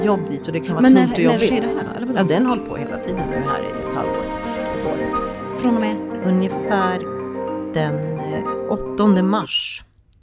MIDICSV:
0, 0, Header, 1, 8, 480
1, 0, Start_track
1, 0, Tempo, 555556
1, 943, Time_signature, 3, 2, 24, 8
1, 8179, End_track
2, 0, Start_track
2, 0, Title_t, "Flute"
2, 0, Program_c, 0, 73
2, 1303, Note_on_c, 0, 79, 69
2, 1355, Note_off_c, 0, 79, 0
2, 1422, Note_on_c, 0, 77, 84
2, 1474, Note_off_c, 0, 77, 0
2, 2745, Note_on_c, 0, 79, 70
2, 2796, Note_off_c, 0, 79, 0
2, 2868, Note_on_c, 0, 75, 79
2, 2919, Note_off_c, 0, 75, 0
2, 2987, Note_on_c, 0, 87, 70
2, 3039, Note_off_c, 0, 87, 0
2, 4188, Note_on_c, 0, 79, 66
2, 4240, Note_off_c, 0, 79, 0
2, 4311, Note_on_c, 0, 75, 87
2, 4362, Note_off_c, 0, 75, 0
2, 4430, Note_on_c, 0, 87, 70
2, 4481, Note_off_c, 0, 87, 0
2, 5627, Note_on_c, 0, 79, 67
2, 5679, Note_off_c, 0, 79, 0
2, 5749, Note_on_c, 0, 75, 75
2, 5801, Note_off_c, 0, 75, 0
2, 5870, Note_on_c, 0, 87, 62
2, 5922, Note_off_c, 0, 87, 0
2, 7066, Note_on_c, 0, 79, 60
2, 7118, Note_off_c, 0, 79, 0
2, 7182, Note_on_c, 0, 75, 73
2, 7234, Note_off_c, 0, 75, 0
2, 7305, Note_on_c, 0, 87, 60
2, 7357, Note_off_c, 0, 87, 0
2, 8179, End_track
3, 0, Start_track
3, 0, Title_t, "Vibraphone"
3, 0, Program_c, 1, 11
3, 0, Note_on_c, 1, 77, 57
3, 139, Note_off_c, 1, 77, 0
3, 217, Note_on_c, 1, 70, 76
3, 342, Note_on_c, 1, 67, 62
3, 377, Note_off_c, 1, 70, 0
3, 466, Note_on_c, 1, 72, 62
3, 499, Note_off_c, 1, 67, 0
3, 589, Note_on_c, 1, 77, 77
3, 620, Note_off_c, 1, 72, 0
3, 704, Note_on_c, 1, 69, 65
3, 741, Note_off_c, 1, 77, 0
3, 828, Note_on_c, 1, 70, 63
3, 859, Note_off_c, 1, 69, 0
3, 944, Note_on_c, 1, 69, 82
3, 981, Note_off_c, 1, 70, 0
3, 1059, Note_on_c, 1, 74, 60
3, 1099, Note_off_c, 1, 69, 0
3, 1181, Note_on_c, 1, 69, 64
3, 1218, Note_off_c, 1, 74, 0
3, 1306, Note_on_c, 1, 67, 78
3, 1338, Note_off_c, 1, 69, 0
3, 1425, Note_on_c, 1, 77, 57
3, 1460, Note_off_c, 1, 67, 0
3, 1580, Note_off_c, 1, 77, 0
3, 1665, Note_on_c, 1, 70, 79
3, 1787, Note_on_c, 1, 67, 66
3, 1820, Note_off_c, 1, 70, 0
3, 1907, Note_on_c, 1, 72, 62
3, 1940, Note_off_c, 1, 67, 0
3, 2031, Note_on_c, 1, 77, 77
3, 2060, Note_off_c, 1, 72, 0
3, 2146, Note_on_c, 1, 69, 59
3, 2182, Note_off_c, 1, 77, 0
3, 2272, Note_on_c, 1, 70, 62
3, 2300, Note_off_c, 1, 69, 0
3, 2387, Note_off_c, 1, 70, 0
3, 2397, Note_on_c, 1, 70, 79
3, 2508, Note_on_c, 1, 79, 67
3, 2544, Note_off_c, 1, 70, 0
3, 2625, Note_on_c, 1, 70, 64
3, 2661, Note_off_c, 1, 79, 0
3, 2746, Note_on_c, 1, 67, 81
3, 2780, Note_off_c, 1, 70, 0
3, 2865, Note_on_c, 1, 82, 55
3, 2900, Note_off_c, 1, 67, 0
3, 3020, Note_off_c, 1, 82, 0
3, 3103, Note_on_c, 1, 72, 79
3, 3226, Note_on_c, 1, 67, 67
3, 3259, Note_off_c, 1, 72, 0
3, 3347, Note_on_c, 1, 75, 64
3, 3380, Note_off_c, 1, 67, 0
3, 3463, Note_on_c, 1, 82, 75
3, 3500, Note_off_c, 1, 75, 0
3, 3587, Note_on_c, 1, 70, 65
3, 3619, Note_off_c, 1, 82, 0
3, 3705, Note_on_c, 1, 72, 65
3, 3741, Note_off_c, 1, 70, 0
3, 3825, Note_on_c, 1, 70, 82
3, 3860, Note_off_c, 1, 72, 0
3, 3951, Note_on_c, 1, 79, 63
3, 3980, Note_off_c, 1, 70, 0
3, 4070, Note_on_c, 1, 70, 66
3, 4102, Note_off_c, 1, 79, 0
3, 4195, Note_on_c, 1, 67, 78
3, 4222, Note_off_c, 1, 70, 0
3, 4312, Note_on_c, 1, 82, 60
3, 4343, Note_off_c, 1, 67, 0
3, 4462, Note_off_c, 1, 82, 0
3, 4550, Note_on_c, 1, 72, 87
3, 4665, Note_on_c, 1, 67, 67
3, 4702, Note_off_c, 1, 72, 0
3, 4785, Note_on_c, 1, 75, 66
3, 4820, Note_off_c, 1, 67, 0
3, 4902, Note_on_c, 1, 82, 74
3, 4940, Note_off_c, 1, 75, 0
3, 5026, Note_on_c, 1, 70, 63
3, 5059, Note_off_c, 1, 82, 0
3, 5143, Note_on_c, 1, 72, 63
3, 5180, Note_off_c, 1, 70, 0
3, 5261, Note_on_c, 1, 70, 78
3, 5299, Note_off_c, 1, 72, 0
3, 5385, Note_on_c, 1, 79, 62
3, 5418, Note_off_c, 1, 70, 0
3, 5508, Note_on_c, 1, 70, 63
3, 5540, Note_off_c, 1, 79, 0
3, 5632, Note_on_c, 1, 67, 75
3, 5661, Note_off_c, 1, 70, 0
3, 5743, Note_on_c, 1, 82, 54
3, 5782, Note_off_c, 1, 67, 0
3, 5862, Note_on_c, 1, 67, 61
3, 5899, Note_off_c, 1, 82, 0
3, 5985, Note_on_c, 1, 72, 76
3, 6019, Note_off_c, 1, 67, 0
3, 6103, Note_on_c, 1, 67, 63
3, 6140, Note_off_c, 1, 72, 0
3, 6225, Note_on_c, 1, 75, 57
3, 6259, Note_off_c, 1, 67, 0
3, 6347, Note_on_c, 1, 82, 70
3, 6380, Note_off_c, 1, 75, 0
3, 6470, Note_on_c, 1, 70, 59
3, 6500, Note_off_c, 1, 82, 0
3, 6587, Note_on_c, 1, 72, 58
3, 6622, Note_off_c, 1, 70, 0
3, 6705, Note_on_c, 1, 70, 75
3, 6740, Note_off_c, 1, 72, 0
3, 6828, Note_on_c, 1, 79, 57
3, 6860, Note_off_c, 1, 70, 0
3, 6949, Note_on_c, 1, 70, 55
3, 6981, Note_off_c, 1, 79, 0
3, 7063, Note_on_c, 1, 67, 71
3, 7101, Note_off_c, 1, 70, 0
3, 7185, Note_on_c, 1, 82, 53
3, 7219, Note_off_c, 1, 67, 0
3, 7302, Note_on_c, 1, 67, 56
3, 7340, Note_off_c, 1, 82, 0
3, 7420, Note_on_c, 1, 72, 77
3, 7458, Note_off_c, 1, 67, 0
3, 7539, Note_on_c, 1, 67, 58
3, 7578, Note_off_c, 1, 72, 0
3, 7660, Note_on_c, 1, 75, 57
3, 7698, Note_off_c, 1, 67, 0
3, 7781, Note_on_c, 1, 82, 62
3, 7818, Note_off_c, 1, 75, 0
3, 7902, Note_on_c, 1, 70, 58
3, 7938, Note_off_c, 1, 82, 0
3, 8032, Note_on_c, 1, 72, 57
3, 8059, Note_off_c, 1, 70, 0
3, 8149, Note_on_c, 1, 69, 81
3, 8179, Note_off_c, 1, 69, 0
3, 8179, Note_off_c, 1, 72, 0
3, 8179, End_track
4, 0, Start_track
4, 0, Title_t, "Marimba"
4, 0, Program_c, 2, 12
4, 0, Note_on_c, 2, 69, 73
4, 98, Note_on_c, 2, 67, 60
4, 137, Note_off_c, 2, 69, 0
4, 257, Note_off_c, 2, 67, 0
4, 459, Note_on_c, 2, 60, 63
4, 579, Note_on_c, 2, 67, 64
4, 618, Note_off_c, 2, 60, 0
4, 701, Note_on_c, 2, 62, 75
4, 738, Note_off_c, 2, 67, 0
4, 858, Note_off_c, 2, 62, 0
4, 1056, Note_on_c, 2, 69, 76
4, 1176, Note_on_c, 2, 67, 63
4, 1217, Note_off_c, 2, 69, 0
4, 1293, Note_on_c, 2, 60, 60
4, 1337, Note_off_c, 2, 67, 0
4, 1418, Note_on_c, 2, 69, 72
4, 1455, Note_off_c, 2, 60, 0
4, 1537, Note_on_c, 2, 67, 64
4, 1577, Note_off_c, 2, 69, 0
4, 1697, Note_off_c, 2, 67, 0
4, 1899, Note_on_c, 2, 60, 69
4, 2024, Note_on_c, 2, 67, 65
4, 2058, Note_off_c, 2, 60, 0
4, 2142, Note_on_c, 2, 62, 82
4, 2179, Note_off_c, 2, 67, 0
4, 2299, Note_off_c, 2, 62, 0
4, 2500, Note_on_c, 2, 72, 75
4, 2621, Note_on_c, 2, 70, 69
4, 2658, Note_off_c, 2, 72, 0
4, 2742, Note_on_c, 2, 60, 69
4, 2778, Note_off_c, 2, 70, 0
4, 2864, Note_on_c, 2, 72, 76
4, 2899, Note_off_c, 2, 60, 0
4, 2979, Note_on_c, 2, 70, 68
4, 3019, Note_off_c, 2, 72, 0
4, 3138, Note_off_c, 2, 70, 0
4, 3340, Note_on_c, 2, 60, 69
4, 3466, Note_on_c, 2, 70, 71
4, 3498, Note_off_c, 2, 60, 0
4, 3582, Note_on_c, 2, 63, 79
4, 3620, Note_off_c, 2, 70, 0
4, 3739, Note_off_c, 2, 63, 0
4, 3938, Note_on_c, 2, 72, 77
4, 4062, Note_on_c, 2, 70, 71
4, 4097, Note_off_c, 2, 72, 0
4, 4176, Note_on_c, 2, 60, 65
4, 4219, Note_off_c, 2, 70, 0
4, 4300, Note_on_c, 2, 72, 78
4, 4337, Note_off_c, 2, 60, 0
4, 4420, Note_on_c, 2, 70, 61
4, 4458, Note_off_c, 2, 72, 0
4, 4578, Note_off_c, 2, 70, 0
4, 4780, Note_on_c, 2, 60, 64
4, 4896, Note_on_c, 2, 70, 65
4, 4938, Note_off_c, 2, 60, 0
4, 5017, Note_on_c, 2, 63, 79
4, 5056, Note_off_c, 2, 70, 0
4, 5177, Note_off_c, 2, 63, 0
4, 5375, Note_on_c, 2, 72, 70
4, 5495, Note_on_c, 2, 70, 60
4, 5536, Note_off_c, 2, 72, 0
4, 5617, Note_on_c, 2, 60, 61
4, 5656, Note_off_c, 2, 70, 0
4, 5736, Note_on_c, 2, 72, 71
4, 5777, Note_off_c, 2, 60, 0
4, 5856, Note_on_c, 2, 70, 57
4, 5897, Note_off_c, 2, 72, 0
4, 6017, Note_off_c, 2, 70, 0
4, 6216, Note_on_c, 2, 60, 62
4, 6339, Note_on_c, 2, 70, 62
4, 6377, Note_off_c, 2, 60, 0
4, 6459, Note_on_c, 2, 63, 71
4, 6498, Note_off_c, 2, 70, 0
4, 6618, Note_off_c, 2, 63, 0
4, 6815, Note_on_c, 2, 72, 70
4, 6936, Note_on_c, 2, 70, 59
4, 6976, Note_off_c, 2, 72, 0
4, 7054, Note_on_c, 2, 60, 53
4, 7097, Note_off_c, 2, 70, 0
4, 7176, Note_on_c, 2, 72, 62
4, 7216, Note_off_c, 2, 60, 0
4, 7298, Note_on_c, 2, 70, 56
4, 7337, Note_off_c, 2, 72, 0
4, 7457, Note_off_c, 2, 70, 0
4, 7654, Note_on_c, 2, 60, 64
4, 7776, Note_on_c, 2, 70, 57
4, 7816, Note_off_c, 2, 60, 0
4, 7898, Note_on_c, 2, 63, 69
4, 7936, Note_off_c, 2, 70, 0
4, 8057, Note_off_c, 2, 63, 0
4, 8132, Note_on_c, 2, 60, 65
4, 8179, Note_off_c, 2, 60, 0
4, 8179, End_track
5, 0, Start_track
5, 0, Title_t, "Soprano saxophone"
5, 0, Program_c, 3, 64
5, 2383, Note_on_c, 3, 63, 70
5, 5108, Note_off_c, 3, 63, 0
5, 8179, End_track
6, 0, Start_track
6, 0, Title_t, "Violin section"
6, 0, Program_c, 4, 48
6, 2380, Note_on_c, 4, 63, 68
6, 2381, Note_on_c, 4, 58, 66
6, 5107, Note_off_c, 4, 58, 0
6, 5107, Note_off_c, 4, 63, 0
6, 8126, Note_on_c, 4, 58, 64
6, 8129, Note_on_c, 4, 65, 64
6, 8179, Note_off_c, 4, 58, 0
6, 8179, Note_off_c, 4, 65, 0
6, 8179, End_track
7, 0, Start_track
7, 0, Title_t, "Grand piano"
7, 0, Program_c, 5, 0
7, 0, Note_on_c, 5, 55, 58
7, 114, Note_on_c, 5, 57, 56
7, 143, Note_off_c, 5, 55, 0
7, 263, Note_off_c, 5, 57, 0
7, 355, Note_on_c, 5, 48, 63
7, 503, Note_off_c, 5, 48, 0
7, 589, Note_on_c, 5, 57, 75
7, 741, Note_off_c, 5, 57, 0
7, 948, Note_on_c, 5, 55, 82
7, 1068, Note_on_c, 5, 57, 66
7, 1101, Note_off_c, 5, 55, 0
7, 1187, Note_on_c, 5, 48, 67
7, 1221, Note_off_c, 5, 57, 0
7, 1305, Note_on_c, 5, 50, 81
7, 1340, Note_off_c, 5, 48, 0
7, 1424, Note_on_c, 5, 55, 65
7, 1460, Note_off_c, 5, 50, 0
7, 1548, Note_on_c, 5, 57, 64
7, 1579, Note_off_c, 5, 55, 0
7, 1701, Note_off_c, 5, 57, 0
7, 1786, Note_on_c, 5, 48, 67
7, 1940, Note_off_c, 5, 48, 0
7, 2033, Note_on_c, 5, 57, 71
7, 2182, Note_off_c, 5, 57, 0
7, 2392, Note_on_c, 5, 58, 75
7, 2511, Note_on_c, 5, 60, 65
7, 2542, Note_off_c, 5, 58, 0
7, 2632, Note_on_c, 5, 48, 67
7, 2662, Note_off_c, 5, 60, 0
7, 2747, Note_on_c, 5, 51, 80
7, 2782, Note_off_c, 5, 48, 0
7, 2874, Note_on_c, 5, 58, 62
7, 2901, Note_off_c, 5, 51, 0
7, 2987, Note_on_c, 5, 60, 63
7, 3023, Note_off_c, 5, 58, 0
7, 3140, Note_off_c, 5, 60, 0
7, 3232, Note_on_c, 5, 48, 67
7, 3382, Note_off_c, 5, 48, 0
7, 3468, Note_on_c, 5, 60, 79
7, 3621, Note_off_c, 5, 60, 0
7, 3832, Note_on_c, 5, 58, 82
7, 3954, Note_on_c, 5, 60, 63
7, 3982, Note_off_c, 5, 58, 0
7, 4068, Note_on_c, 5, 48, 65
7, 4103, Note_off_c, 5, 60, 0
7, 4191, Note_on_c, 5, 51, 77
7, 4221, Note_off_c, 5, 48, 0
7, 4305, Note_on_c, 5, 58, 59
7, 4342, Note_off_c, 5, 51, 0
7, 4427, Note_on_c, 5, 60, 63
7, 4460, Note_off_c, 5, 58, 0
7, 4580, Note_off_c, 5, 60, 0
7, 4671, Note_on_c, 5, 48, 66
7, 4822, Note_off_c, 5, 48, 0
7, 4908, Note_on_c, 5, 60, 77
7, 5061, Note_off_c, 5, 60, 0
7, 5269, Note_on_c, 5, 58, 78
7, 5390, Note_on_c, 5, 60, 64
7, 5421, Note_off_c, 5, 58, 0
7, 5508, Note_on_c, 5, 48, 59
7, 5542, Note_off_c, 5, 60, 0
7, 5628, Note_on_c, 5, 51, 80
7, 5661, Note_off_c, 5, 48, 0
7, 5744, Note_on_c, 5, 58, 62
7, 5781, Note_off_c, 5, 51, 0
7, 5867, Note_on_c, 5, 60, 55
7, 5899, Note_off_c, 5, 58, 0
7, 6020, Note_off_c, 5, 60, 0
7, 6104, Note_on_c, 5, 48, 61
7, 6259, Note_off_c, 5, 48, 0
7, 6344, Note_on_c, 5, 60, 74
7, 6500, Note_off_c, 5, 60, 0
7, 6701, Note_on_c, 5, 58, 70
7, 6822, Note_on_c, 5, 60, 57
7, 6858, Note_off_c, 5, 58, 0
7, 6941, Note_on_c, 5, 48, 56
7, 6979, Note_off_c, 5, 60, 0
7, 7062, Note_on_c, 5, 51, 69
7, 7098, Note_off_c, 5, 48, 0
7, 7189, Note_on_c, 5, 58, 58
7, 7219, Note_off_c, 5, 51, 0
7, 7314, Note_on_c, 5, 60, 54
7, 7341, Note_off_c, 5, 58, 0
7, 7463, Note_off_c, 5, 60, 0
7, 7557, Note_on_c, 5, 48, 57
7, 7704, Note_off_c, 5, 48, 0
7, 7791, Note_on_c, 5, 60, 67
7, 7942, Note_off_c, 5, 60, 0
7, 8145, Note_on_c, 5, 55, 79
7, 8179, Note_off_c, 5, 55, 0
7, 8179, End_track
8, 0, Start_track
8, 0, Title_t, "Cello"
8, 0, Program_c, 6, 42
8, 0, Note_on_c, 6, 43, 60
8, 2253, Note_off_c, 6, 43, 0
8, 2386, Note_on_c, 6, 43, 74
8, 8014, Note_off_c, 6, 43, 0
8, 8143, Note_on_c, 6, 43, 65
8, 8179, Note_off_c, 6, 43, 0
8, 8179, End_track
0, 0, End_of_file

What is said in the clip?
jobb dit och det kan vara Men tungt när, och när jobbigt. sker det här då? Eller vadå? Ja, den håller på hela tiden nu här i ett halvår, ett år. Från och med? Ungefär den eh, 8 mars